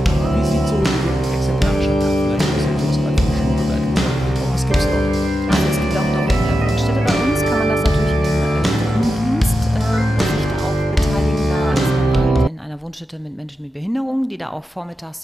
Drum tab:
HH |o-o-o-o-o-o-o-o-|o-o-o-o-o-o-o-o-|o-o-o-o-o-o-o-o-|o-o-o-o-o-o-o---|
SD |----o-------o---|----o-------o---|----o-------o---|----o-------o---|
FT |----------------|----------------|----------------|---------------o|
BD |o-------o-------|o-------o-------|o-------o-------|o-------o-----o-|